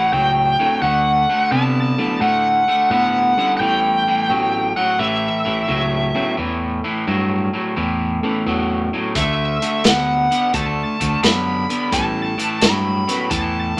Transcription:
Already playing: clean electric guitar A2 E3, lead electric guitar F#5
0.12 fingered electric bass C#2, clean electric guitar A2 F#3, lead electric guitar G5
0.59 clean electric guitar A2 F#3, reed electric piano F#3 C4 D4 E4 A4
0.82 fingered electric bass D2, clean electric guitar D3 A3, lead electric guitar F#5
1.30 clean electric guitar D3 A3
1.51 fingered electric bass C3, clean electric guitar D3 B3, lead electric guitar A5
1.98 clean electric guitar D3 B3, reed electric piano F#3 A3 D4 E4 A4
2.21 fingered electric bass A2, clean electric guitar D3 A3, lead electric guitar F#5
2.68 clean electric guitar D3 A3
2.90 fingered electric bass A2, clean electric guitar D3 B3, lead electric guitar F#5
3.37 clean electric guitar D3 B3, reed electric piano G3 B3 C#4 E4 A4
3.57 fingered electric bass A1, clean electric guitar A2, lead electric guitar F#5 G5
3.61 clean electric guitar E3
4.08 clean electric guitar A2 E3
4.29 fingered electric bass A1, clean electric guitar A2 F#3, reed electric piano A3 B3 C#4 E4 A4
4.77 clean electric guitar A2 F#3, lead electric guitar F#5
4.99 fingered electric bass A1, clean electric guitar A2 E3, lead electric guitar E5
5.45 fingered electric bass A1, clean electric guitar A2 E3
5.68 fingered electric bass C#2, clean electric guitar A2 F#3
6.14 clean electric guitar A2 F#3, reed electric piano A3 B3 C#4 E4 G5
6.37 fingered electric bass E2, clean electric guitar A2 E3
6.84 clean electric guitar A2 E3
7.07 fingered electric bass G2, clean electric guitar A2 F#3
7.53 clean electric guitar A2 F#3
7.76 fingered electric bass E2, clean electric guitar A2 E3
8.23 clean electric guitar A2 E3, reed electric piano A3 B3 C#4 E4 A4
8.46 fingered electric bass E2, clean electric guitar A2 F#3
8.94 clean electric guitar A2 F#3
9.15 fingered electric bass D2, clean electric guitar D3 A3, lead electric guitar E5, kick, snare, closed hi-hat
9.62 clean electric guitar D3 A3, closed hi-hat
9.84 fingered electric bass D2, clean electric guitar D3 B3, lead electric guitar F#5, snare, closed hi-hat
10.31 clean electric guitar D3 B3, closed hi-hat
10.53 fingered electric bass D2, clean electric guitar D3 A3, lead electric guitar A5, kick, closed hi-hat
11.00 fingered electric bass D2, clean electric guitar D3 A3, kick, closed hi-hat
11.23 fingered electric bass F#2, clean electric guitar D3 B3, lead electric guitar B5, snare, closed hi-hat
11.70 clean electric guitar D3 B3, closed hi-hat
11.91 fingered electric bass A1, clean electric guitar A2 E3, reed electric piano G3 B3 C#4 E4 A4, lead electric guitar A5, kick, snare, closed hi-hat
12.38 clean electric guitar A2 E3, closed hi-hat
12.61 fingered electric bass G2, clean electric guitar A2 F#3, lead electric guitar B5, snare, closed hi-hat
13.08 clean electric guitar A2 F#3, reed electric piano A3 B3 C#4 E4 B4, snare, closed hi-hat
13.30 fingered electric bass E2, clean electric guitar A2 E3, lead electric guitar A5, kick, closed hi-hat

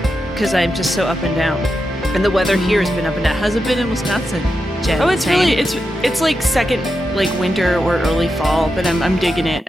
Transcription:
Already playing: string machine C3 G4
0.04 analog synth bass F1, overdriven electric guitar F3 A3 C4 E4 A4, string machine F3 A3, clean electric guitar D4, felt piano C5, kick, floor tom, tambourine
0.44 overdriven electric guitar C4 E4 A4, felt piano E5, tambourine
0.65 floor tom
0.84 overdriven electric guitar A3 C4 E4 A4, snare, tambourine
1.23 analog synth bass C2, overdriven electric guitar C4 E4 A4, felt piano D5, floor tom
1.64 overdriven electric guitar F3 A3 C4 E4 A4, felt piano C5, kick, floor tom, tambourine
2.03 analog synth bass F1, clean electric guitar D4, overdriven electric guitar E4 A4, felt piano C5, kick, tambourine
2.07 overdriven electric guitar C4
2.25 floor tom
2.45 overdriven electric guitar A3 C4 E4 A4, snare, tambourine
2.65 floor tom
2.84 analog synth bass G1, overdriven electric guitar E4 A4, felt piano D5, tambourine
2.88 overdriven electric guitar C4
3.24 analog synth bass A1, overdriven electric guitar A2 E3 G3 C4 E4 A4, string machine G3 A3, clean electric guitar D4, felt piano C5, kick, floor tom, tambourine
3.64 overdriven electric guitar G3 C4 E4 A4, felt piano B4, tambourine
3.85 floor tom
4.05 overdriven electric guitar G3 C4 E4 A4, snare, tambourine
4.45 analog synth bass E2, overdriven electric guitar G3 C4 E4 A4, kick, floor tom
4.85 overdriven electric guitar A2 E3 G3 C4 E4 A4, felt piano A4, kick, floor tom, tambourine
5.24 analog synth bass A1, overdriven electric guitar G3 C4 E4 A4, clean electric guitar D4, tambourine
5.45 floor tom
5.64 overdriven electric guitar G3 C4 E4 A4, felt piano A4, snare, tambourine
6.04 overdriven electric guitar G3 C4 E4 A4, felt piano B4, tambourine
6.43 analog synth bass F1, overdriven electric guitar F3 A3 C4 E4 A4, string machine F3, clean electric guitar D4, felt piano C5, kick, floor tom, tambourine
6.84 overdriven electric guitar C4 E4 A4, felt piano D5, tambourine
7.05 floor tom
7.23 overdriven electric guitar A3 C4 E4 A4, snare, tambourine
7.63 analog synth bass C2, overdriven electric guitar C4 E4 A4, felt piano E5, floor tom
8.04 overdriven electric guitar F3 A3 C4 E4 A4, felt piano D5, kick, floor tom, tambourine
8.44 analog synth bass F1, overdriven electric guitar C4 E4 A4, clean electric guitar D4, felt piano E5, kick, tambourine
8.64 floor tom
8.84 overdriven electric guitar A3 C4 E4 A4, snare, tambourine
9.04 floor tom
9.24 analog synth bass G1, overdriven electric guitar C4 A4, felt piano F5, tambourine

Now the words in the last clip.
because I'm just so up and down. And the weather mm. here has been up and down. How's it been in Wisconsin? Jen, oh, it's same? really it's it's like second like winter or early fall, but I'm I'm digging it.